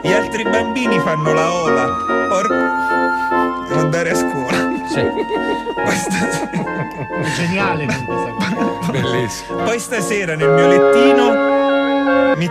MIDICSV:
0, 0, Header, 1, 6, 480
1, 0, Start_track
1, 0, Key_signature, -5, "minor"
1, 0, Tempo, 810811
1, 34, Time_signature, 3, 2, 24, 8
1, 2435, Tempo, 833333
1, 3395, Tempo, 873362
1, 3875, Tempo, 958466
1, 4835, Tempo, 923077
1, 5795, Tempo, 869565
1, 6275, Tempo, 788436
1, 6917, End_track
2, 0, Start_track
2, 0, Title_t, "Flute"
2, 0, Program_c, 0, 73
2, 26, Note_on_c, 0, 82, 90
2, 492, Note_off_c, 0, 82, 0
2, 500, Note_on_c, 0, 84, 84
2, 732, Note_on_c, 0, 85, 93
2, 741, Note_off_c, 0, 84, 0
2, 979, Note_on_c, 0, 87, 92
2, 988, Note_off_c, 0, 85, 0
2, 1479, Note_on_c, 0, 89, 109
2, 1488, Note_off_c, 0, 87, 0
2, 1960, Note_off_c, 0, 89, 0
2, 1965, Note_on_c, 0, 84, 86
2, 2271, Note_off_c, 0, 84, 0
2, 2452, Note_on_c, 0, 81, 89
2, 2910, Note_on_c, 0, 82, 100
2, 2919, Note_off_c, 0, 81, 0
2, 3397, Note_on_c, 0, 80, 83
2, 3405, Note_off_c, 0, 82, 0
2, 3827, Note_on_c, 0, 82, 51
2, 3835, Note_off_c, 0, 80, 0
2, 3868, Note_on_c, 0, 81, 72
2, 3876, Note_off_c, 0, 82, 0
2, 4334, Note_off_c, 0, 81, 0
2, 4337, Note_on_c, 0, 81, 85
2, 4843, Note_on_c, 0, 82, 63
2, 4850, Note_off_c, 0, 81, 0
2, 5323, Note_off_c, 0, 82, 0
2, 5789, Note_on_c, 0, 85, 82
2, 6917, Note_off_c, 0, 85, 0
2, 6917, End_track
3, 0, Start_track
3, 0, Title_t, "Oboe"
3, 0, Program_c, 1, 68
3, 42, Note_on_c, 1, 70, 62
3, 136, Note_off_c, 1, 70, 0
3, 266, Note_on_c, 1, 70, 60
3, 361, Note_off_c, 1, 70, 0
3, 506, Note_on_c, 1, 70, 57
3, 600, Note_off_c, 1, 70, 0
3, 747, Note_on_c, 1, 70, 57
3, 842, Note_off_c, 1, 70, 0
3, 990, Note_on_c, 1, 70, 60
3, 1085, Note_off_c, 1, 70, 0
3, 1233, Note_on_c, 1, 70, 58
3, 1328, Note_off_c, 1, 70, 0
3, 1482, Note_on_c, 1, 69, 63
3, 1577, Note_off_c, 1, 69, 0
3, 1711, Note_on_c, 1, 69, 57
3, 1806, Note_off_c, 1, 69, 0
3, 1954, Note_on_c, 1, 69, 61
3, 2049, Note_off_c, 1, 69, 0
3, 2186, Note_on_c, 1, 69, 58
3, 2281, Note_off_c, 1, 69, 0
3, 2437, Note_on_c, 1, 69, 63
3, 2529, Note_off_c, 1, 69, 0
3, 2675, Note_on_c, 1, 69, 59
3, 2767, Note_off_c, 1, 69, 0
3, 2908, Note_on_c, 1, 70, 57
3, 3000, Note_off_c, 1, 70, 0
3, 3150, Note_on_c, 1, 70, 55
3, 3242, Note_off_c, 1, 70, 0
3, 3391, Note_on_c, 1, 70, 58
3, 3479, Note_off_c, 1, 70, 0
3, 3628, Note_on_c, 1, 70, 53
3, 3716, Note_off_c, 1, 70, 0
3, 3880, Note_on_c, 1, 72, 53
3, 3960, Note_off_c, 1, 72, 0
3, 4110, Note_on_c, 1, 72, 49
3, 4190, Note_off_c, 1, 72, 0
3, 4350, Note_on_c, 1, 73, 52
3, 4430, Note_off_c, 1, 73, 0
3, 4597, Note_on_c, 1, 73, 47
3, 4677, Note_off_c, 1, 73, 0
3, 4826, Note_on_c, 1, 73, 49
3, 4909, Note_off_c, 1, 73, 0
3, 5071, Note_on_c, 1, 73, 46
3, 5155, Note_off_c, 1, 73, 0
3, 5315, Note_on_c, 1, 73, 45
3, 5398, Note_off_c, 1, 73, 0
3, 5561, Note_on_c, 1, 73, 46
3, 5644, Note_off_c, 1, 73, 0
3, 5795, Note_on_c, 1, 77, 75
3, 5912, Note_on_c, 1, 80, 73
3, 5920, Note_off_c, 1, 77, 0
3, 6019, Note_on_c, 1, 77, 79
3, 6027, Note_off_c, 1, 80, 0
3, 6151, Note_on_c, 1, 80, 69
3, 6160, Note_off_c, 1, 77, 0
3, 6278, Note_on_c, 1, 77, 79
3, 6288, Note_off_c, 1, 80, 0
3, 6399, Note_on_c, 1, 80, 75
3, 6409, Note_off_c, 1, 77, 0
3, 6522, Note_on_c, 1, 77, 73
3, 6532, Note_off_c, 1, 80, 0
3, 6636, Note_on_c, 1, 80, 74
3, 6645, Note_off_c, 1, 77, 0
3, 6753, Note_on_c, 1, 77, 76
3, 6762, Note_off_c, 1, 80, 0
3, 6877, Note_on_c, 1, 80, 76
3, 6886, Note_off_c, 1, 77, 0
3, 6917, Note_off_c, 1, 80, 0
3, 6917, End_track
4, 0, Start_track
4, 0, Title_t, "Clarinet"
4, 0, Program_c, 2, 71
4, 25, Note_on_c, 2, 64, 60
4, 120, Note_off_c, 2, 64, 0
4, 261, Note_on_c, 2, 64, 56
4, 356, Note_off_c, 2, 64, 0
4, 506, Note_on_c, 2, 64, 62
4, 600, Note_off_c, 2, 64, 0
4, 739, Note_on_c, 2, 64, 52
4, 834, Note_off_c, 2, 64, 0
4, 976, Note_on_c, 2, 64, 60
4, 1070, Note_off_c, 2, 64, 0
4, 1230, Note_on_c, 2, 64, 63
4, 1325, Note_off_c, 2, 64, 0
4, 1476, Note_on_c, 2, 65, 61
4, 1571, Note_off_c, 2, 65, 0
4, 1721, Note_on_c, 2, 65, 55
4, 1815, Note_off_c, 2, 65, 0
4, 1960, Note_on_c, 2, 65, 64
4, 2055, Note_off_c, 2, 65, 0
4, 2186, Note_on_c, 2, 65, 55
4, 2281, Note_off_c, 2, 65, 0
4, 2424, Note_on_c, 2, 65, 63
4, 2516, Note_off_c, 2, 65, 0
4, 2661, Note_on_c, 2, 65, 56
4, 2753, Note_off_c, 2, 65, 0
4, 2904, Note_on_c, 2, 63, 62
4, 2996, Note_off_c, 2, 63, 0
4, 3143, Note_on_c, 2, 63, 54
4, 3235, Note_off_c, 2, 63, 0
4, 3386, Note_on_c, 2, 64, 61
4, 3474, Note_off_c, 2, 64, 0
4, 3623, Note_on_c, 2, 64, 46
4, 3711, Note_off_c, 2, 64, 0
4, 3868, Note_on_c, 2, 63, 55
4, 3949, Note_off_c, 2, 63, 0
4, 4097, Note_on_c, 2, 63, 50
4, 4177, Note_off_c, 2, 63, 0
4, 4344, Note_on_c, 2, 61, 51
4, 4424, Note_off_c, 2, 61, 0
4, 4590, Note_on_c, 2, 61, 43
4, 4670, Note_off_c, 2, 61, 0
4, 4830, Note_on_c, 2, 61, 50
4, 4913, Note_off_c, 2, 61, 0
4, 5068, Note_on_c, 2, 61, 45
4, 5152, Note_off_c, 2, 61, 0
4, 5317, Note_on_c, 2, 61, 50
4, 5400, Note_off_c, 2, 61, 0
4, 5557, Note_on_c, 2, 61, 47
4, 5640, Note_off_c, 2, 61, 0
4, 5793, Note_on_c, 2, 68, 111
4, 6273, Note_on_c, 2, 73, 117
4, 6281, Note_off_c, 2, 68, 0
4, 6755, Note_on_c, 2, 72, 111
4, 6764, Note_off_c, 2, 73, 0
4, 6917, Note_off_c, 2, 72, 0
4, 6917, End_track
5, 0, Start_track
5, 0, Title_t, "French horn"
5, 0, Program_c, 3, 60
5, 25, Note_on_c, 3, 58, 60
5, 120, Note_off_c, 3, 58, 0
5, 268, Note_on_c, 3, 58, 54
5, 363, Note_off_c, 3, 58, 0
5, 506, Note_on_c, 3, 58, 63
5, 601, Note_off_c, 3, 58, 0
5, 735, Note_on_c, 3, 58, 53
5, 830, Note_off_c, 3, 58, 0
5, 983, Note_on_c, 3, 58, 65
5, 1078, Note_off_c, 3, 58, 0
5, 1232, Note_on_c, 3, 58, 51
5, 1326, Note_off_c, 3, 58, 0
5, 1477, Note_on_c, 3, 60, 65
5, 1571, Note_off_c, 3, 60, 0
5, 1722, Note_on_c, 3, 60, 56
5, 1816, Note_off_c, 3, 60, 0
5, 1961, Note_on_c, 3, 60, 64
5, 2056, Note_off_c, 3, 60, 0
5, 2194, Note_on_c, 3, 60, 57
5, 2288, Note_off_c, 3, 60, 0
5, 2434, Note_on_c, 3, 60, 63
5, 2526, Note_off_c, 3, 60, 0
5, 2676, Note_on_c, 3, 60, 56
5, 2768, Note_off_c, 3, 60, 0
5, 2907, Note_on_c, 3, 58, 65
5, 3000, Note_off_c, 3, 58, 0
5, 3148, Note_on_c, 3, 58, 54
5, 3240, Note_off_c, 3, 58, 0
5, 3391, Note_on_c, 3, 52, 56
5, 3479, Note_off_c, 3, 52, 0
5, 3630, Note_on_c, 3, 52, 51
5, 3718, Note_off_c, 3, 52, 0
5, 3863, Note_on_c, 3, 53, 51
5, 3945, Note_off_c, 3, 53, 0
5, 4106, Note_on_c, 3, 53, 45
5, 4186, Note_off_c, 3, 53, 0
5, 4342, Note_on_c, 3, 53, 53
5, 4422, Note_off_c, 3, 53, 0
5, 4595, Note_on_c, 3, 53, 44
5, 4676, Note_off_c, 3, 53, 0
5, 4828, Note_on_c, 3, 53, 50
5, 4911, Note_off_c, 3, 53, 0
5, 5073, Note_on_c, 3, 53, 44
5, 5156, Note_off_c, 3, 53, 0
5, 5319, Note_on_c, 3, 53, 51
5, 5402, Note_off_c, 3, 53, 0
5, 5566, Note_on_c, 3, 53, 44
5, 5649, Note_off_c, 3, 53, 0
5, 5800, Note_on_c, 3, 61, 78
5, 6917, Note_off_c, 3, 61, 0
5, 6917, End_track
6, 0, Start_track
6, 0, Title_t, "Bassoon"
6, 0, Program_c, 4, 70
6, 25, Note_on_c, 4, 42, 69
6, 120, Note_off_c, 4, 42, 0
6, 268, Note_on_c, 4, 42, 66
6, 363, Note_off_c, 4, 42, 0
6, 503, Note_on_c, 4, 42, 64
6, 597, Note_off_c, 4, 42, 0
6, 747, Note_on_c, 4, 42, 68
6, 841, Note_off_c, 4, 42, 0
6, 991, Note_on_c, 4, 42, 65
6, 1086, Note_off_c, 4, 42, 0
6, 1237, Note_on_c, 4, 42, 61
6, 1332, Note_off_c, 4, 42, 0
6, 1479, Note_on_c, 4, 41, 75
6, 1574, Note_off_c, 4, 41, 0
6, 1719, Note_on_c, 4, 41, 69
6, 1813, Note_off_c, 4, 41, 0
6, 1961, Note_on_c, 4, 41, 72
6, 2055, Note_off_c, 4, 41, 0
6, 2194, Note_on_c, 4, 41, 69
6, 2288, Note_off_c, 4, 41, 0
6, 2430, Note_on_c, 4, 41, 68
6, 2523, Note_off_c, 4, 41, 0
6, 2667, Note_on_c, 4, 41, 62
6, 2759, Note_off_c, 4, 41, 0
6, 2910, Note_on_c, 4, 42, 70
6, 3002, Note_off_c, 4, 42, 0
6, 3151, Note_on_c, 4, 42, 63
6, 3243, Note_off_c, 4, 42, 0
6, 3387, Note_on_c, 4, 42, 62
6, 3475, Note_off_c, 4, 42, 0
6, 3630, Note_on_c, 4, 42, 61
6, 3718, Note_off_c, 4, 42, 0
6, 3864, Note_on_c, 4, 41, 60
6, 3945, Note_off_c, 4, 41, 0
6, 4096, Note_on_c, 4, 41, 54
6, 4176, Note_off_c, 4, 41, 0
6, 4342, Note_on_c, 4, 46, 59
6, 4423, Note_off_c, 4, 46, 0
6, 4589, Note_on_c, 4, 46, 52
6, 4669, Note_off_c, 4, 46, 0
6, 4831, Note_on_c, 4, 46, 55
6, 4914, Note_off_c, 4, 46, 0
6, 5076, Note_on_c, 4, 46, 56
6, 5159, Note_off_c, 4, 46, 0
6, 5314, Note_on_c, 4, 46, 52
6, 5397, Note_off_c, 4, 46, 0
6, 5561, Note_on_c, 4, 46, 50
6, 5644, Note_off_c, 4, 46, 0
6, 5796, Note_on_c, 4, 49, 97
6, 6198, Note_off_c, 4, 49, 0
6, 6917, End_track
0, 0, End_of_file